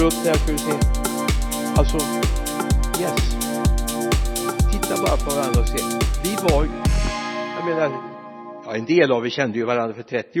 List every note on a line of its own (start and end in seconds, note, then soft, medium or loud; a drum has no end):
0.00 6.44 A#3 medium
0.00 6.48 A#3 medium
0.00 6.44 D4 medium
0.00 6.44 F4 medium
0.00 6.44 C5 medium
0.00 6.48 D5 medium
0.00 6.48 G5 medium
0.00 3.95 C6 medium
0.00 closed hi-hat medium
0.11 open hi-hat loud
0.11 cabasa medium
0.24 cabasa medium
0.34 kick loud
0.34 snare loud
0.34 closed hi-hat medium
0.34 cabasa soft
0.47 closed hi-hat soft
0.58 open hi-hat medium
0.58 cabasa loud
0.71 cross-stick medium
0.71 cabasa medium
0.81 kick loud
0.81 closed hi-hat medium
0.81 cabasa soft
0.95 closed hi-hat medium
1.05 cross-stick medium
1.05 open hi-hat loud
1.05 cabasa medium
1.17 cabasa medium
1.28 kick loud
1.28 snare loud
1.28 closed hi-hat medium
1.28 cabasa soft
1.42 closed hi-hat medium
1.52 open hi-hat medium
1.52 cabasa medium
1.66 cabasa medium
1.75 kick loud
1.75 closed hi-hat medium
1.75 cabasa soft
1.89 closed hi-hat medium
1.99 open hi-hat loud
1.99 cabasa medium
2.12 cabasa soft
2.23 kick loud
2.23 snare loud
2.23 closed hi-hat medium
2.23 cabasa soft
2.36 closed hi-hat medium
2.46 open hi-hat medium
2.46 cabasa medium
2.60 cross-stick medium
2.60 cabasa soft
2.70 kick loud
2.70 closed hi-hat medium
2.70 cabasa soft
2.83 closed hi-hat medium
2.94 cross-stick medium
2.94 open hi-hat loud
2.94 cabasa medium
3.07 cabasa soft
3.17 kick loud
3.17 snare loud
3.17 closed hi-hat medium
3.17 cabasa soft
3.31 closed hi-hat medium
3.41 open hi-hat medium
3.41 cabasa loud
3.54 cabasa soft
3.65 kick loud
3.65 closed hi-hat medium
3.65 cabasa soft
3.78 6.49 D6 medium
3.78 closed hi-hat medium
3.88 open hi-hat loud
3.88 cabasa medium
4.01 cabasa soft
4.12 kick loud
4.12 snare loud
4.12 closed hi-hat medium
4.12 cabasa soft
4.25 closed hi-hat medium
4.36 open hi-hat medium
4.36 cabasa medium
4.49 cross-stick medium
4.49 cabasa soft
4.59 kick loud
4.59 closed hi-hat medium
4.59 cabasa soft
4.73 closed hi-hat medium
4.83 cross-stick medium
4.83 open hi-hat loud
4.83 cabasa medium
4.96 closed hi-hat soft
4.96 cabasa medium
5.06 kick loud
5.06 snare loud
5.06 closed hi-hat medium
5.06 cabasa soft
5.20 closed hi-hat medium
5.30 open hi-hat medium
5.30 cabasa medium
5.43 closed hi-hat soft
5.43 cabasa medium
5.54 kick loud
5.54 closed hi-hat medium
5.54 cabasa soft
5.67 closed hi-hat medium
5.78 open hi-hat loud
5.78 cabasa medium
5.90 closed hi-hat soft
5.90 cabasa soft
6.01 kick loud
6.01 snare loud
6.01 closed hi-hat medium
6.01 cabasa soft
6.14 closed hi-hat medium
6.25 open hi-hat medium
6.25 cabasa medium
6.38 cross-stick medium
6.38 closed hi-hat soft
6.38 cabasa medium
6.48 6.63 F1 loud
6.48 8.33 D#5 medium
6.48 kick loud
6.48 snare medium
6.56 8.33 G#5 medium
6.64 8.33 C6 medium
6.85 7.07 F1 loud
6.85 kick loud
6.85 crash medium